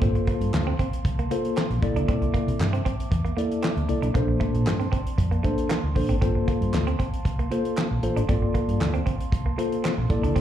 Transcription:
Already playing: A#3 F5 A5 C6
0.01 G1 A#3 C4 F4 A4 C5, kick, closed hi-hat
0.15 muted clean electric guitar stroke, closed hi-hat
0.27 A#3, kick, closed hi-hat
0.41 G2, closed hi-hat
0.53 D2, muted clean electric guitar stroke, snare, clap
0.67 C4
0.79 C4, kick, closed hi-hat
0.93 closed hi-hat
1.05 C2, muted clean electric guitar stroke, kick, closed hi-hat
1.19 A#3, closed hi-hat
1.30 A#3 F4 A4 C5, closed hi-hat
1.45 closed hi-hat
1.57 C4, snare, clap
1.70 A#1, closed hi-hat
1.82 C2 A#3 E4 A4 D5 E5 D6, muted clean electric guitar stroke, kick, closed hi-hat
1.96 C#2 D4, closed hi-hat
2.08 C2 C4, kick, closed hi-hat
2.22 muted clean electric guitar stroke, closed hi-hat
2.34 A#3, kick, closed hi-hat
2.48 C3, closed hi-hat
2.60 G2, muted clean electric guitar stroke, snare, clap
2.73 C4, closed hi-hat
2.85 C4, kick, closed hi-hat
3.00 closed hi-hat
3.11 E2, muted clean electric guitar stroke, kick, closed hi-hat
3.25 A#3, closed hi-hat
3.37 A#3 E4 A4 D5, closed hi-hat
3.52 closed hi-hat
3.63 C4, snare, clap
3.77 D2, closed hi-hat
3.89 C2 A#3 E4 A4 D5, muted clean electric guitar stroke, closed hi-hat
4.02 B1 D4, closed hi-hat
4.14 A#1 A#3 D4 A4 C5 D5 A5 C6, kick, closed hi-hat
4.28 muted clean electric guitar stroke
4.40 A3, kick, closed hi-hat
4.54 A#2, closed hi-hat
4.66 G2, muted clean electric guitar stroke, snare, clap
4.80 C4, closed hi-hat
4.92 C4, kick, closed hi-hat
5.07 closed hi-hat
5.18 F2, muted clean electric guitar stroke, kick, closed hi-hat
5.31 A#3, closed hi-hat
5.43 A3 A#3 D4 A4 C5, kick, closed hi-hat
5.58 closed hi-hat
5.69 A#3, snare, clap
5.84 D2
5.95 A1 A#3 D4 A4 C5, muted clean electric guitar stroke, kick, open hi-hat
6.09 G#1 C4, closed hi-hat
6.21 G1 A#3 C4 F4 A4 C5 F5, kick, closed hi-hat
6.35 muted clean electric guitar stroke
6.48 A#3, kick, closed hi-hat
6.61 G2, closed hi-hat
6.73 D2, muted clean electric guitar stroke, snare, clap
6.87 C4, closed hi-hat
6.99 C4, kick, closed hi-hat
7.14 closed hi-hat
7.25 C2, muted clean electric guitar stroke, kick, closed hi-hat
7.39 A#3, closed hi-hat
7.51 A#3 F4 A4 C5, closed hi-hat
7.65 closed hi-hat
7.77 C4, snare, clap
7.91 A#1
8.03 A1 A#3 F4 A4 C5, muted clean electric guitar stroke, closed hi-hat
8.16 G#1 D4, closed hi-hat
8.29 G1 A#3 C4 F4 A4 D5, kick, closed hi-hat
8.42 muted clean electric guitar stroke
8.54 A#3, kick, closed hi-hat
8.68 G2, closed hi-hat
8.80 D2, muted clean electric guitar stroke, snare, clap
8.94 C4, closed hi-hat
9.06 C4, kick, closed hi-hat
9.21 closed hi-hat
9.32 C2, muted clean electric guitar stroke, kick, closed hi-hat
9.46 A#3
9.57 A#3 F4 A4 C5, closed hi-hat
9.72 closed hi-hat
9.84 C4, snare, clap
9.98 A#1
10.09 C2 A#3 E4 A4 D5 E5 D6, muted clean electric guitar stroke, kick, closed hi-hat
10.23 C#2 D4, closed hi-hat
10.36 C2 C4, kick, closed hi-hat

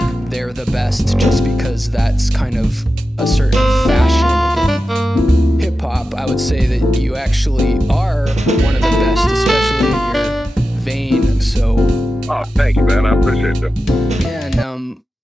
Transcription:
Already playing: D3 G3 C4 F4
0.00 A#1, open hi-hat
0.34 closed hi-hat
0.55 muted upright bass stroke, open hi-hat
0.67 G1, open hi-hat
0.99 F#1, closed hi-hat
1.21 D3 G3 C4 F4, snare
1.32 A1, open hi-hat
1.65 closed hi-hat
1.98 G1, open hi-hat
2.31 closed hi-hat
2.42 A1
2.52 F1, open hi-hat
2.63 A1, open hi-hat
2.86 kick
2.97 closed hi-hat
3.19 E3 A3 D4 G4, open hi-hat
3.31 G1, open hi-hat
3.52 C4, snare, ride
3.84 F1 D3 G3 C4 D4 F4, open hi-hat
3.96 D2, open hi-hat
4.01 E4
4.22 F4
4.29 closed hi-hat
4.50 open hi-hat
4.56 E4
4.63 G2, open hi-hat
4.68 D4
4.89 A#3
4.95 closed hi-hat
5.15 F2 C3 F3 A#3 E4, open hi-hat
5.28 D2, open hi-hat
5.62 closed hi-hat
5.94 G1, open hi-hat
6.26 D3 G3 C4 F4, closed hi-hat
6.49 kick
6.60 A1, open hi-hat
6.81 F3 A#3 E4 A4
6.93 closed hi-hat
7.14 muted upright bass stroke, open hi-hat
7.26 G1, open hi-hat
7.58 D3 G3 C4 F4, closed hi-hat
7.80 G#1, open hi-hat
7.90 A1, open hi-hat
8.25 snare
8.36 snare
8.46 F3 A#3 E4 A4, muted upright bass stroke, snare
8.58 G1, kick, crash
8.80 E4, snare
8.91 F3 A#3 E4 A4, closed hi-hat
9.16 F4
9.23 A#1 G4, open hi-hat
9.46 A4, snare, ride
9.79 D3 G3 C4 D4 G4, snare, open hi-hat
9.91 G1 F4, open hi-hat
10.14 D4
10.24 closed hi-hat
10.45 muted upright bass stroke, open hi-hat
10.57 A#1, open hi-hat
10.90 closed hi-hat
11.10 C3 F3 A#3 E4, muted upright bass stroke, open hi-hat
11.22 G1, open hi-hat
11.55 F#1, closed hi-hat
11.76 D3 G3 C4 F4, open hi-hat
11.88 A1, open hi-hat
12.22 closed hi-hat
12.44 open hi-hat
12.56 G1, open hi-hat
12.76 D3 G3 C4 F4
12.89 closed hi-hat
13.10 D3 G3 C4 F4
13.21 A1, open hi-hat
13.55 closed hi-hat
13.76 G#1, open hi-hat
13.87 A#1 D3 G3 C4 F4, ride
14.09 snare
14.19 F2, hi-hat pedal, ride
14.25 E5
14.41 ride
14.52 A#2, ride
14.58 D5

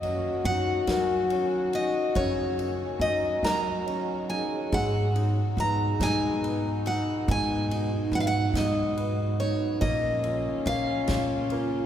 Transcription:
Already playing: F#2 D#3 F#3 A#3 F#4 D#5 F5 F#5
0.03 C#4, ride
0.44 F#2 D#4 C#5 F#5, ride
0.72 F#5
0.87 F#3 A#4, snare, ride
0.98 G#5
1.30 C#4, ride
1.73 D#4 D#5, ride
2.15 F#2 C#3 C#5, kick, ride
2.59 C#4, ride
2.85 G#5
2.99 F#2 D#4 D#5, ride
3.43 F#3 A#4 D#5 A#5, snare, ride
3.86 C#4, ride
4.30 D#4 G#4 G#5, ride
4.56 C#5
4.70 G#2 G#3 D#4 F#5, kick, ride
4.74 B2 G#3
5.15 D#4, ride
5.57 G#2 B4 A#5, ride
6.00 G#2 D#4 G#5, snare, ride
6.43 B4, ride
6.86 D#4 F#5, ride
7.27 G#2 D#3 F#3 G#5, kick, ride
7.71 D#4, ride
8.12 G#2 B4 F#5, ride
8.20 F5
8.27 F#5
8.53 G#2 D#4 D#5, snare, ride
8.97 B4, ride
9.40 D#4 C#5, ride
9.78 A#1 C#3 A#3 C#4 F4 D#5, kick, ride
10.24 F4, ride
10.66 A#1 A#3 F5, ride
11.08 A#2 F4, snare, ride
11.50 A#3 F4, ride

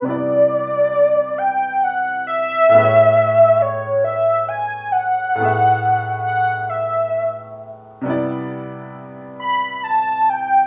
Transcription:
0.02 C3 G3 B3 D5
0.08 E4 D5
1.38 G5
1.83 F#5
2.27 E5
2.69 A2 A3
2.74 B3 G#4 B4
2.84 C#5
3.62 C#5
4.04 E5
4.48 G#5
4.92 F#5
5.35 A2 A3
5.40 B3 G#4
5.45 E5
6.26 F#5
6.69 E5
8.01 C3 G3
8.06 B3 E4
8.10 D5
9.40 B5
9.83 A5
10.29 G5

